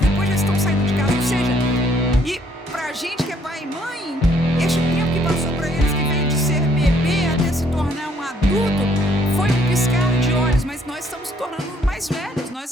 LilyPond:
<<
  \new Staff \with { instrumentName = "Distorted electric guitar" } { \clef bass \time 4/4 \key e \minor \tempo 4 = 57 g,4 b,4 r2 | e,4. d4 e,8 e,8 r8 | g,4 b,4 r2 | }
  \new Staff \with { instrumentName = "Distorted electric guitar" } { \clef bass \time 4/4 \key e \minor g,4 b,4 r2 | e,4. d4 e,8 e,8 r8 | g,4 b,4 r2 | }
  \new Staff \with { instrumentName = "Fingered electric bass" } { \clef bass \time 4/4 \key e \minor g,,4 b,,4 r2 | e,,4. d,4 e,,8 e,,8 r8 | g,,4 b,,4 r2 | }
  \new DrumStaff \with { instrumentName = "Drums" } \drummode { \time 4/4 <bd cymr>8 cymr8 <cymr sn>16 sn16 cymr8 <bd cymr>8 <cymr sn>8 <cymr sn>8 cymr8 | <bd cymr>8 cymr8 <cymr sn>16 sn16 <bd cymr>8 cymr8 <bd cymr>8 <cymr sn>8 cymr8 | <bd cymr>8 cymr8 <cymr sn>8 cymr8 <bd cymr>8 cymr8 sn16 bd16 sn16 sn16 | }
>>